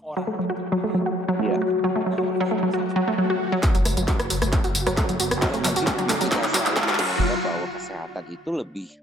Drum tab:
CC |--------------------------------|--------------------------------|--------------------------------|----------------------------x---|
HH |--------------------------------|--------------------------------|x-x-o-x-x-x-o-x-x-x-o-x-x-x-o-x-|x-x-o-x-x-x-o-x-x-x-o-x-x-x-----|
TB |--------------------------------|--------------------------------|x-x-x-x-x-x-x-x-x-x-x-x-x-x-x-x-|x-x-x-x-x-x-x-x-x-x-x-x-x-x-----|
CP |--------------------------------|--------------------------------|x-------x-------x-------x-------|x---x---x---x---x-x-x-x-xxxx----|
SD |--------------------------------|--------------------------------|----r-----r---r-------r-------r-|--------------------------------|
BD |--------------------------------|--------------------------------|o-------o-------o-------o-------|o-------o---o---o-------o---o---|

CC |--------------------------------|
HH |--------------------------------|
TB |--------------------------------|
CP |--------------------------------|
SD |--------------------------------|
BD |--------------------------------|